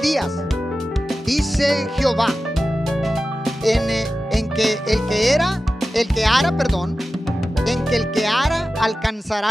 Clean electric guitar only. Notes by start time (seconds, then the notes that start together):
Already playing: G3 B3 D4 G4
0.21 muted clean electric guitar stroke
0.37 G3 B3 D4 G4
0.50 G3 B3 D4 G4
0.79 muted clean electric guitar stroke
0.95 G3 B3 D4 G4
1.26 muted clean electric guitar stroke
1.38 G3 B3 D4 A4
1.55 muted clean electric guitar stroke
1.68 G3 B3 D4 G4
1.98 muted clean electric guitar stroke
2.13 muted clean electric guitar stroke
2.27 muted clean electric guitar stroke
2.56 E3 A3 C#4 G4
2.72 muted clean electric guitar stroke
2.87 E3 A3 C#4 G4
3.16 muted clean electric guitar stroke
3.31 E3 A3 C#4 G4
3.62 muted clean electric guitar stroke
3.74 E3 A3 C#4 G4
3.91 muted clean electric guitar stroke
4.04 E3 A3 C#4 G4
4.34 muted clean electric guitar stroke
4.50 muted clean electric guitar stroke
4.64 E3 A3 C#4 G4
4.93 muted clean electric guitar stroke
5.09 F#3 A3 D4 F#4
5.22 F#3 A3 D4 F#4
5.51 muted clean electric guitar stroke
5.67 F#3 A3 D4 F#4
5.96 muted clean electric guitar stroke
6.10 F#3 A3 D4 A4
6.25 muted clean electric guitar stroke
6.39 E3 B3 D4 G4
6.68 muted clean electric guitar stroke
6.84 muted clean electric guitar stroke
6.97 muted clean electric guitar stroke
7.26 E3 B3 D4 G4
7.42 muted clean electric guitar stroke
7.55 E3 B3 D4 G4
7.85 muted clean electric guitar stroke
8.00 E3 B3 D4 G4
8.30 muted clean electric guitar stroke
8.44 E3 B3 D4 G4
8.59 muted clean electric guitar stroke
8.73 E3 B3 D4 G4
9.04 muted clean electric guitar stroke